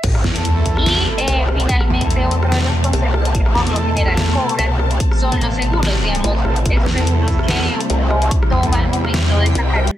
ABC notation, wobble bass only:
X:1
M:4/4
L:1/8
Q:"Swing 16ths" 1/4=145
K:Am
V:1 name="Wobble bass" clef=bass
A,,, z4 z C,,2 | z6 C,,2 | A,,, z4 z C,,2 | z6 A,,, A,,, |
A,,, z4 z C,,2 | z6 C,,2 |]